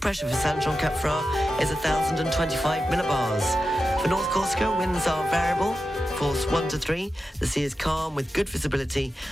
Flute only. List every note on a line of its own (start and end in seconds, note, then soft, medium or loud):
0.18 0.34 D5 medium
0.32 0.56 G5 medium
0.57 0.73 G5 medium
0.71 0.97 F#5 medium
0.96 1.06 G5 medium
1.06 1.11 A5 medium
1.06 1.36 B5 medium
1.35 1.50 G5 medium
1.49 1.72 A5 medium
1.73 1.86 A5 medium
1.87 2.13 G5 medium
2.12 2.27 F#5 medium
2.25 2.49 E5 medium
2.50 2.65 E5 medium
2.64 2.90 F#5 medium
2.89 3.02 G5 medium
3.03 3.29 G5 medium
3.27 3.42 E5 medium
3.41 3.65 A5 loud
3.65 3.81 A5 medium
3.79 3.99 G5 medium
3.97 4.05 B5 medium
4.04 4.19 A5 medium
4.18 4.44 C6 medium
4.42 4.59 G5 medium
4.57 4.89 A5 medium
4.89 4.97 A5 medium
4.96 6.10 G5 medium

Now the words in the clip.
pressure for San Jean Cap Ferrat is 1,025 millibars. For North Corsica, winds are variable. Force 1 to 3. The sea is calm with good visibility.